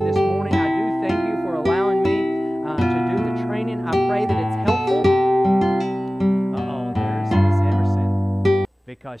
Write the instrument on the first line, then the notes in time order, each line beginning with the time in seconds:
nylon-string guitar
Already playing: G2 D3 B3 D4 A4
0.16 G4
0.51 C3 E4
1.09 F4
1.65 G4
2.05 E4
2.78 B2 F4
3.17 A3
3.93 G4
4.29 A2
4.67 B2 A4
4.87 G4
5.04 C3 G4
5.44 G3
5.61 F4
5.80 E4
6.20 G3
6.57 B2
6.95 A2
7.31 G2 F4
7.71 B3
8.45 G4